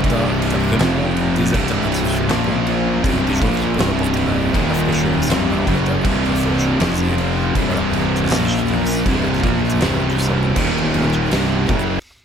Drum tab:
CC |x-x-x-x-x-x-x-x-|x-x-x-x-x-x-x-x-|x-x-x-x-x-x-x-x-|x-x-x-x-x-x-x-x-|
SD |----o-------o---|---oo-------o---|---oo-------o---|---oo-------o---|
BD |o-------o-------|o-o-----o-----o-|o-------o-------|o-o-----o-----o-|